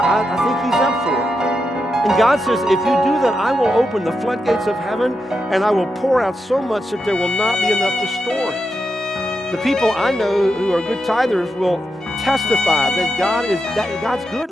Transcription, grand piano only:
X:1
M:3/4
L:1/16
Q:1/4=73
K:B
V:1 name="Grand piano"
[=f_a_c']2 =d'2 [=df^a]2 c'2 [_cdf]3 _a | [cfa]2 c' a [cg]2 a g [Bdf]4 | [Bdg]4 [Bdf]6 z2 | z12 |
z12 | z12 |]
V:2 name="Grand piano"
[=F,,,=F,,]2 [_C=D_A]2 [CDA]2 [CDA]2 [CDA]2 [CDA]2 | [F,,,F,,]2 [F,CF]2 [F,CF]2 [F,CF]2 G,,2 [F,B,D]2 | [F,,,F,,]2 [F,B,D]2 [F,B,D]2 [F,B,D]2 F,,2 [F,A,C]2 | B,,,2 F,2 B,2 D2 F,2 F,,2 |
D,,2 F,2 B,2 D2 F,2 D,2 | C,,2 G,2 B,2 E2 E,,2 C2 |]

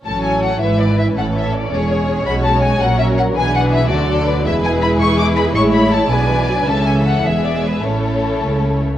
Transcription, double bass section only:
X:1
M:6/8
L:1/8
Q:3/8=108
K:A
V:1 name="Double bass section" clef=bass
A,,,3 G,,,3 | A,,,3 E,,,3 | B,,,3 ^A,,,3 | B,,,3 D,,3 |
E,,,3 E,,3 | A,,,3 B,,,3 | C,,3 E,,,3 | A,,,3 C,,3 |]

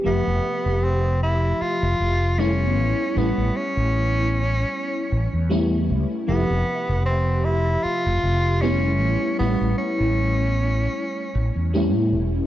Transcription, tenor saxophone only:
X:1
M:4/4
L:1/8
Q:"Swing 16ths" 1/4=77
K:Flyd
V:1 name="Tenor saxophone"
B,2 C E F2 _D2 | B, ^C6 z | B,2 C E F2 _D2 | B, ^C6 z |]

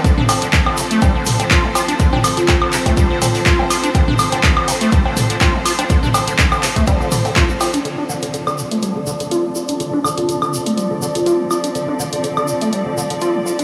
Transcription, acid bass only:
X:1
M:4/4
L:1/16
Q:"Swing 16ths" 1/4=123
K:Dm
V:1 name="Acid bass" clef=bass
D, D D, D, D, D, C, A, G, D, D, D, F D, F D | D, D D, D, D, D, C, A, G, D, D, D, F D, F D | D, D D, D, D, D, C, A, G, D, D, D, F D, F D | D, D D, D, D, D, C, A, G, D, D, D, F D, F D |
D, D D, D, D, D, C, A, G, D, D, D, F D, F D | D, D D, D, D, D, C, A, G, D, D, D, F D, F D | D, D D, D, D, D, C, A, G, D, D, D, F D, F D |]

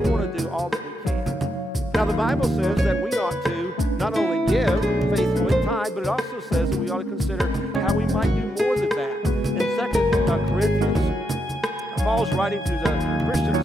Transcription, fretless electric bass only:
X:1
M:4/4
L:1/16
Q:"Swing 16ths" 1/4=88
K:D#m
V:1 name="Fretless electric bass" clef=bass
D,, z8 z2 D,,3 D,,2 | B,,, z8 z =A,,,2 B,,,4 | A,,, z12 z E,,,2 | G,,, z8 z F,,,2 G,,,4 |
D,, z8 z2 D,,3 D,,2 |]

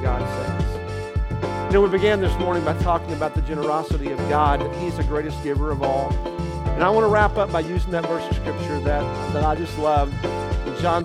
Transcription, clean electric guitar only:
X:1
M:4/4
L:1/16
Q:"Swing 16ths" 1/4=109
K:Gdor
V:1 name="Clean electric guitar"
z [FGAd]2 z6 z [FGAc]2 z [FGAd]2 z | z [FGAc]2 z6 z [FGAd]2 z [FGAc]2 z | z [EFcd]2 z6 z [EFcd]2 z [EFcd]2 z | z [EFcd]2 z6 z [EFce]2 z [EFce] [FGAc]2 |
z [FGAc]2 z6 z [FGAc]2 z [FGA=B]2 z |]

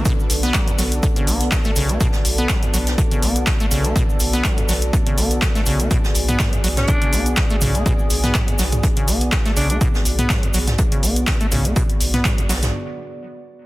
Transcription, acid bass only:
X:1
M:4/4
L:1/16
Q:"Swing 16ths" 1/4=123
K:Bdor
V:1 name="Acid bass" clef=bass
B,, z2 B, F, B,,, F, z D, C, B,2 B,, A, C, B, | B,, z2 B, F, B,,, F, z D, C, B,2 B,, A, C, B, | B,, z2 B, F, B,,, F, z D, C, B,2 B,, A, C, B, | B,, z2 B, F, B,,, F, z D, C, B,2 B,, A, C, B, |
B,, z2 B, F, B,,, F, z D, C, B,2 B,, A, C, B, | B,, z2 B, F, B,,, F, z D, C, B,2 B,, A, C, B, | B,, z2 B, F, B,,, F, z8 z |]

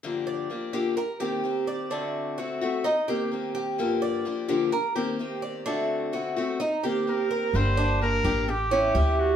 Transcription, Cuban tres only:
X:1
M:4/4
L:1/8
Q:1/4=128
K:Gm
V:1 name="Cuban tres"
z d2 G B G2 d | D2 ^F2 E G2 G- | G d2 G B G2 d | D2 ^F2 E G2 B |
z D2 G2 ^C G2 |]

